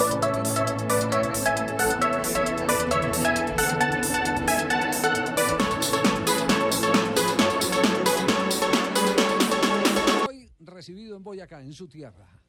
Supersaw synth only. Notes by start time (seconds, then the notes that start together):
0.00 B4 D5
0.23 C#5 E5
0.56 C#5 E5
0.90 B4 D5
1.12 C#5 E5
1.46 E5 G#5
1.79 A4 F#5
2.02 C#5 E5
2.35 C#5 E5
2.69 B4 D5
2.91 C#5 E5
3.25 E5 G#5
3.58 A4 F#5
3.80 F#5 A5
4.14 F#5 A5
4.48 E5 G#5
4.70 F#5 A5
5.04 A4 F#5
5.37 B4 D5
5.60 A4 C#5
5.93 A4 C#5
6.27 G#4 B4
6.49 A4 C#5
6.83 A4 C#5
7.17 G#4 B4
7.39 A4 C#5
7.72 A4 C#5
8.06 G#4 B4
8.28 A4 C#5
8.62 A4 C#5
8.96 G#4 B4
9.18 A4 C#5
9.51 A4 C#5
9.63 A4 C#5
9.96 A4 C#5
10.07 A4 C#5